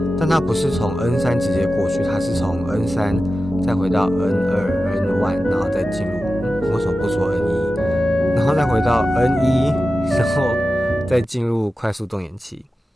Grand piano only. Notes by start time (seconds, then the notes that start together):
Already playing: F#1 F#2 F#3 A3 C#4
0.31 F#3 A3 C#4
0.72 F1 F2
1.15 G#3 B3 C#4
1.54 F1 F2
1.93 G#3 B3 C#4
2.32 F1 F2
2.71 G#3 B3 C#4
3.10 F#1 F#2
3.51 F#3 A3 C#4
3.90 F#1 F#2
4.30 F#3 A3 C#4
4.68 F#1 F#2
5.07 F#3 A3 C#4
5.45 G#1 G#2
5.85 F3 G#3 G#4
6.23 G#1 G#2
6.62 F3 G#3 G#4
7.00 G#1 G#2
7.39 F3 G#3 G#4
7.78 A0 A1
8.20 F#3 C#4 F#4
8.61 A0 A1
8.99 F#3 C#4 F#4
9.37 A0 A1
9.75 F#3 C#4 F#4
10.12 B0 B1
10.50 F#3 B3 F#4
10.89 B0 B1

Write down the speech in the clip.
但它不是从 N 三直接过去，它是从 N 三 再回到 N 二、N one，然后再进入。嗯，为什么不说 N 一？然后再回到 N 一，然后再进入快速动眼期。